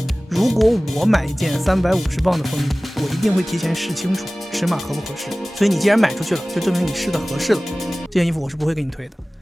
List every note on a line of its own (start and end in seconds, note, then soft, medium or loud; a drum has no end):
0.00 0.32 F3 medium
0.00 0.33 D4 medium
0.00 0.33 D#4 medium
0.00 0.33 A#4 medium
0.09 0.19 C2 medium
0.09 kick loud
0.09 closed hi-hat medium
0.34 0.45 C3 medium
0.34 1.10 F3 medium
0.34 1.11 D4 medium
0.34 1.11 D#4 medium
0.34 1.11 A#4 medium
0.34 open hi-hat loud
0.50 0.58 C3 medium
0.50 closed hi-hat medium
0.61 0.71 C2 loud
0.61 kick loud
0.61 snare loud
0.61 closed hi-hat medium
0.88 0.98 C3 medium
0.88 open hi-hat medium
1.02 1.10 C3 medium
1.02 closed hi-hat medium
1.13 1.33 C2 loud
1.13 1.26 F3 loud
1.13 1.26 D4 medium
1.13 1.27 D#4 medium
1.13 1.27 A#4 loud
1.13 kick loud
1.13 closed hi-hat loud
1.28 closed hi-hat medium
1.40 1.50 C3 medium
1.40 open hi-hat loud
1.53 1.63 C3 medium
1.53 2.41 F3 medium
1.53 2.41 D4 medium
1.53 2.42 D#4 medium
1.53 2.42 A#4 loud
1.53 closed hi-hat medium
1.66 1.85 C2 medium
1.66 kick loud
1.66 snare loud
1.66 closed hi-hat medium
1.92 2.02 C3 medium
1.92 open hi-hat medium
2.05 2.15 C3 medium
2.05 kick medium
2.05 closed hi-hat medium
2.19 2.28 C2 medium
2.19 kick loud
2.19 closed hi-hat medium
2.31 snare soft
2.44 2.54 C3 medium
2.44 snare medium
2.44 open hi-hat loud
2.58 2.67 C3 medium
2.58 snare medium
2.58 closed hi-hat medium
2.70 2.80 C2 loud
2.70 kick loud
2.70 snare medium
2.70 closed hi-hat medium
2.83 snare medium
2.83 closed hi-hat soft
2.96 3.07 C3 medium
2.96 3.09 F3 medium
2.96 3.09 D4 medium
2.96 3.09 D#4 medium
2.96 3.09 A#4 medium
2.96 snare medium
2.96 open hi-hat medium
3.10 3.19 C3 medium
3.10 snare medium
3.10 closed hi-hat medium
3.22 3.59 G#3 medium
3.22 7.10 A#3 medium
3.22 3.59 D4 medium
3.22 3.59 F4 medium
3.22 7.10 G#4 medium
3.22 3.59 A#4 medium
3.22 5.04 D5 medium
3.22 closed hi-hat medium
3.22 crash medium
3.22 cabasa medium
3.37 closed hi-hat soft
3.37 cabasa soft
3.49 closed hi-hat medium
3.61 4.50 G#3 medium
3.61 4.50 D4 medium
3.61 4.50 F4 medium
3.61 4.51 A#4 medium
3.61 closed hi-hat medium
3.61 cabasa medium
3.75 closed hi-hat medium
3.75 cabasa medium
3.89 cabasa soft
4.01 closed hi-hat medium
4.14 closed hi-hat medium
4.14 cabasa medium
4.27 closed hi-hat medium
4.27 cabasa medium
4.41 cabasa soft
4.53 5.04 G#3 medium
4.53 5.04 D4 medium
4.53 5.04 F4 medium
4.53 5.04 A#4 medium
4.53 closed hi-hat medium
4.68 closed hi-hat medium
4.68 cabasa medium
4.79 closed hi-hat medium
4.79 cabasa medium
4.93 cabasa soft
5.05 8.06 F4 medium
5.05 8.06 C5 medium
5.05 closed hi-hat medium
5.19 closed hi-hat medium
5.19 cabasa medium
5.31 5.44 G#3 medium
5.31 5.44 C4 medium
5.31 5.44 F4 medium
5.31 5.44 A#4 loud
5.31 closed hi-hat medium
5.31 cabasa medium
5.45 closed hi-hat soft
5.45 cabasa soft
5.57 closed hi-hat medium
5.70 6.58 G#3 medium
5.70 6.58 C4 medium
5.70 6.59 F4 medium
5.70 6.59 A#4 medium
5.70 closed hi-hat medium
5.70 cabasa medium
5.84 closed hi-hat medium
5.84 cabasa medium
5.98 cabasa soft
6.10 closed hi-hat medium
6.22 closed hi-hat medium
6.22 cabasa medium
6.36 closed hi-hat medium
6.36 cabasa medium
6.49 cabasa soft
6.61 7.11 G#3 medium
6.61 7.11 C4 medium
6.61 7.11 F4 medium
6.61 7.11 A#4 medium
6.61 closed hi-hat medium
6.75 closed hi-hat medium
6.75 cabasa medium
6.88 closed hi-hat medium
6.88 cabasa medium
7.02 cabasa soft
7.13 7.37 F3 medium
7.13 8.06 A#3 medium
7.13 7.37 C4 medium
7.13 7.37 D4 medium
7.13 7.37 D#4 medium
7.13 7.37 A#4 medium
7.13 8.06 D5 medium
7.13 closed hi-hat medium
7.28 closed hi-hat medium
7.28 cabasa medium
7.39 7.76 F3 medium
7.39 7.76 C4 medium
7.39 7.76 D4 medium
7.39 7.77 D#4 medium
7.39 7.77 A#4 medium
7.39 closed hi-hat medium
7.39 cabasa medium
7.54 closed hi-hat soft
7.54 cabasa soft
7.67 closed hi-hat medium
7.78 8.06 F3 medium
7.78 8.06 C4 medium
7.78 8.06 D4 medium
7.78 8.06 D#4 medium
7.78 8.06 A#4 medium
7.78 closed hi-hat medium
7.78 cabasa medium
7.92 closed hi-hat medium
7.92 cabasa medium